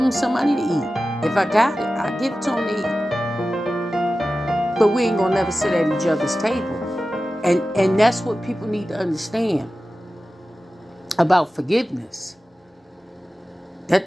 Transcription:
Already playing: F2 D5
0.14 G#3 A#3 F4 F5
0.42 G#3 A#3 F4 G5
0.70 G#3 A#3 F4
0.82 F5
0.96 A#2 G5
1.23 G3 A#3 D#4 D#5
1.50 G3 A#3 D#4 D5
1.77 G3 A#3 D#4 F5
2.04 D#3 D#5
2.31 G3 A#3 D#4
2.45 D5
2.57 G3 A#3 D#4 D#5
2.84 G3 A#3 D#4 D#5
3.11 A#2 D5
3.38 F3 A#3 F4
3.53 C5
3.66 F3 A#3 F4 D5
3.93 F3 A#3 F4 F5
4.20 D2 D5
4.48 F3 A#3 F4 F5
4.76 F3 A#3 F4 G5
5.04 F3 A#3 F4
5.19 F5
5.32 D#2 G5
5.61 G3 C4 D#4 D#5
5.91 G3 C4 D#4 C5
6.20 G3 C4 D#4 D5
6.50 F2 C5
6.81 A3 C4 D#4
6.98 A#4
7.12 A3 C4 D#4 C5
7.44 A3 C4 D#4 C5
7.76 A#2 F3 D4 F4 A#4 D5

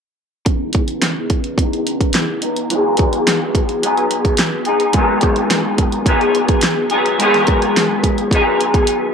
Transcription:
0.45 C#3 E3, kick, closed hi-hat
0.50 B3 D#4
0.73 kick, closed hi-hat
0.88 closed hi-hat
1.02 snare, closed hi-hat
1.30 kick, closed hi-hat
1.44 closed hi-hat
1.58 C#3 E3 B3, kick, closed hi-hat
1.62 D#4
1.73 closed hi-hat
1.87 closed hi-hat
2.01 kick, closed hi-hat
2.13 snare, closed hi-hat
2.42 E3 B3 D#4, closed hi-hat
2.56 closed hi-hat
2.70 E3 F#3 B3 D#4, closed hi-hat
2.75 G#4
2.97 kick, closed hi-hat
3.13 closed hi-hat
3.27 snare, closed hi-hat
3.55 kick, closed hi-hat
3.69 closed hi-hat
3.83 F#3 B3 D#4 G#4, closed hi-hat
3.97 closed hi-hat
4.11 closed hi-hat
4.25 kick, closed hi-hat
4.37 snare, closed hi-hat
4.65 D#4 G#4, closed hi-hat
4.70 B3
4.80 closed hi-hat
4.92 G#2 D#3 F#3, kick, closed hi-hat
4.97 B3 D#4 G#4
5.21 kick, closed hi-hat
5.36 closed hi-hat
5.51 snare, closed hi-hat
5.78 kick, closed hi-hat
5.92 closed hi-hat
6.06 F#3 B3 D#4 G#4, kick, closed hi-hat
6.21 closed hi-hat
6.35 closed hi-hat
6.48 kick, closed hi-hat
6.61 snare, closed hi-hat
6.90 B3 D#4 G#4, closed hi-hat
6.94 F#3
7.06 closed hi-hat
7.18 G#2 D#3 F#3 B3, closed hi-hat
7.22 D#4 G#4
7.34 snare, closed hi-hat
7.47 kick, closed hi-hat
7.62 closed hi-hat
7.77 snare, closed hi-hat
8.04 kick, closed hi-hat
8.18 closed hi-hat
8.31 F#3 B3 D#4, kick, closed hi-hat
8.36 G#4
8.61 closed hi-hat
8.74 kick, closed hi-hat
8.87 closed hi-hat

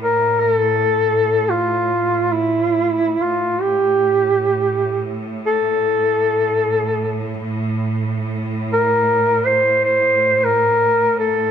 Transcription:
Already playing: A2
0.02 A#4
0.40 A#4
0.53 A4
1.50 F4
2.32 E4
3.22 A2 F4
3.61 G4
5.46 A4
8.73 A#4
9.46 C5
9.84 C5
10.44 A#4
11.19 A4

